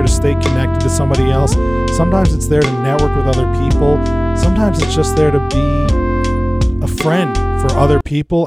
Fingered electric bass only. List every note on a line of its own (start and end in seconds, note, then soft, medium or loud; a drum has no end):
0.00 1.12 F1 medium
1.17 1.49 E1 medium
1.53 2.58 F1 medium
2.63 muted fingered electric bass stroke soft
2.99 3.67 F1 medium
3.71 5.49 F1 medium
5.54 5.86 E1 medium
5.89 6.94 F1 medium
7.00 muted fingered electric bass stroke soft
7.36 8.01 F1 medium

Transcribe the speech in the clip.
to stay connected to somebody else. Sometimes it's there to network with other people sometimes it's just there to be a friend for other people.